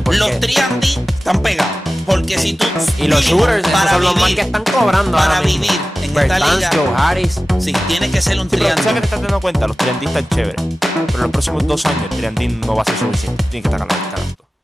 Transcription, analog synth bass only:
\new Staff \with { instrumentName = "Analog synth bass" } { \clef bass \time 4/4 \key b \dorian \tempo 4 = 117 b,,8 b,,8 b,16 b,16 r16 b,,16 r8 d,8 r8 e,8 | e,8 e,8 e16 e16 r16 e,16 r16 e,16 e8 e,8 c,8 | b,,8 b,,8 b,16 b,16 r16 b,,16 r8 d,8 r8 fis,,8 | fis,,8 fis,,8 fis,16 fis,16 r16 fis,,16 r16 fis,,16 fis,8 fis,,8 bis,,8 |
b,,8 b,,8 b,16 b,16 r16 b,,16 r8 d,8 r8 e,8 | e,8 e,8 e16 e16 r16 e,16 r16 e,16 e8 e,8 c,8 | b,,8 b,,8 b,16 b,16 r16 b,,16 r8 d,8 r8 fis,,8 | }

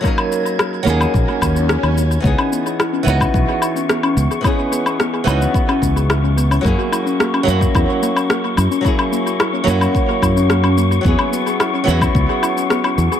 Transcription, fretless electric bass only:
\new Staff \with { instrumentName = "Fretless electric bass" } { \clef bass \time 4/4 \key cis \dorian \tempo 4 = 109 r4. dis,16 r16 ais,,16 r16 dis,8 r16 dis,8 r16 | cis,16 r4 r16 cis,16 r16 b,,16 r4 r16 cis,16 r16 | r4. cis,16 r8. cis,4~ cis,16 r16 | fis,16 r4 r16 fis,16 r16 e,16 r4 r16 fis,16 r16 |
r4. fis,16 r8. fis,4~ fis,16 r16 | e,16 r4 r16 e,16 r16 cis,16 r4 r16 e,16 r16 | }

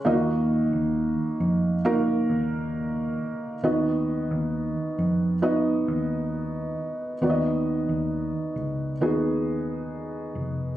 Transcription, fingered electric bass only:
\new Staff \with { instrumentName = "Fingered electric bass" } { \clef bass \time 4/4 \key ces \lydian \tempo 4 = 67 ees,8. ees,8 r16 f,4 ees,4 r8 | dis,8. dis,8 r16 f,4 dis,4 r8 | dis,8. dis,8 r16 des,8 dis,4. f,,8 | }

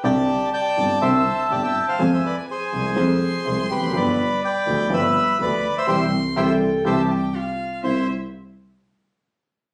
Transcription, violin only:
\new Staff \with { instrumentName = "Violin" } { \time 4/4 \key c \major \tempo 4 = 123 a''1 | aes''4 aes''4 c'''2 | b''4 b''2. | c'''4 g''4 a''8 g''8 f''4 |
e''8 r2. r8 | }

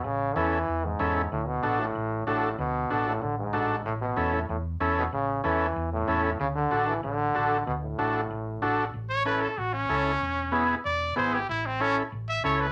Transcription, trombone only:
\new Staff \with { instrumentName = "Trombone" } { \clef bass \time 4/4 \key a \major \tempo 4 = 189 cis4 e4. gis,4. | a,8 b,4 a,4. a,4 | b,4. a,8 d8 gis,4. | a,8 b,4 a,8 a,8 r4 b,8 |
cis4 e4. a,4. | cis8 d4 e8 d2 | b,8 a,2. r8 | r1 |
r1 | r1 | }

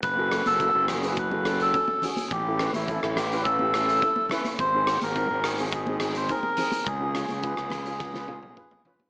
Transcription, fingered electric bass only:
\new Staff \with { instrumentName = "Fingered electric bass" } { \clef bass \time 4/4 \key a \major \tempo 4 = 105 fis,,8. fis,,8 fis,,2 r8. | a,,8. a,,8 a,,2 r8. | gis,,8. gis,,8 gis,,2 r8. | cis,8. cis,8 cis,2 r8. | }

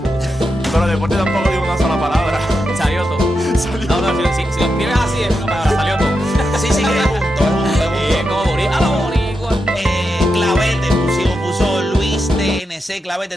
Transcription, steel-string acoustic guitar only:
\new Staff \with { instrumentName = "Steel-string acoustic guitar" } { \clef bass \time 4/4 \key c \major \tempo 4 = 171 << { r4 <e g c' e'>4 r4 <e g c' e'>4 | r4 <e g c' e'>8 c'8 r2 | r4 <f a c' f'>4 r4 <f a c' f'>4 | r4 <e g c' e'>4 r2 |
r4 <d g b g'>4 r4 <d g b g'>4 | r4 <e g c' e'>4 r4 <e g c' e'>4 | r4 <e g c' e'>8 <c' e'>8 r2 | r4 <f a c' f'>4 r4 <f a c' f'>8 <c' f'>8 |
r4 <d g b g'>4 r4 <d g b g'>4 | } \\ { c2 g,2 | c2 a,4 g,4 | f,2 c2 | c2 b,4 a,4 |
g,2 d2 | c2 g,2 | c2 a,4 g,4 | f,2 c2 |
g,2 d2 | } >> }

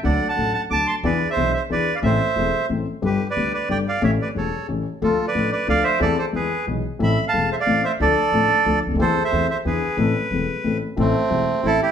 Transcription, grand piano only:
\new Staff \with { instrumentName = "Grand piano" } { \clef bass \time 3/4 \key a \minor \tempo 4 = 181 <d, d fis a d' a'>8 r8 <a,, a, fis a d' a'>8 r8 <d, d fis a d' a'>8 r8 | <e, e b d' gis'>8 r8 <b,, b, e b d' gis'>8 r8 <e, e b d' gis'>8 r8 | <a,, a, e a c' a'>8 r8 <e,, e, e a c' a'>8 r8 <a,, a, e a c' a'>8 r8 | <g,, g, d g b g'>8 r8 <d, d g b g'>8 r8 <g,, g, d g b g'>8 r8 |
<a,, a, e a cis' g'>8 r8 <e,, e, e a cis' g'>8 r8 <a,, a, e a cis' g'>8 r8 | <d, d f a d' a'>8 r8 <a,, a, f a d' a'>8 r8 <d, d f a d' a'>8 r8 | <e, e a c' a'>8 r8 <e, e gis b gis'>8 r8 <b,, b, e gis b gis'>8 r8 | <a,, a, e a c' a'>8 r8 <e,, e, e a c' a'>8 r8 <a,, a, e a c' a'>8 r8 |
<d, d f a d' a'>8 r8 <a,, a, f a d' a'>8 r8 <d, d f a d' a'>8 r32 cis,32 d,32 dis,32 | <e, e a c' a'>8 r8 <e, e a c' a'>8 r8 <e, e b d' gis'>8 r8 | <a,, a, e a c' a'>8 r8 <e,, e, e a c' a'>8 r8 <a,, a, e a c' a'>8 r8 | <a,, a, e a c' a'>8 r8 <e,, e, e a c' a'>8 r8 <a,, a, e a c' a'>8 r8 | }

